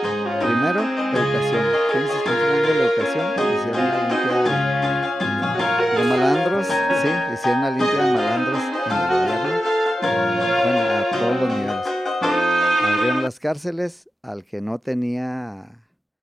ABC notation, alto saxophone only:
X:1
M:3/4
L:1/16
Q:"Swing" 1/4=163
K:Db
V:1 name="Alto saxophone"
A2 F2 E4 C4 | A4 B4 A4 | B4 B4 D4 | A2 z2 F4 E2 G2 |
F8 z3 z/2 G/2 | [K:Bbm] F2 B2 A2 G2 F2 D2- | D2 D4 z6 | A2 G2 F2 E2 C2 E/2 F/2 E |
F2 G2 F2 =A2 A3 z | F12- | F2 C4 z6 | E12 |]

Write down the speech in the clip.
primero, educación. ¿Quiénes están frenando la educación? Hicieron una limpia de... De malandros. De malandros, sí. Hicieron una limpia de malandros en el gobierno, en, bueno, a todos los niveles. Abrieron las cárceles al que no tenía,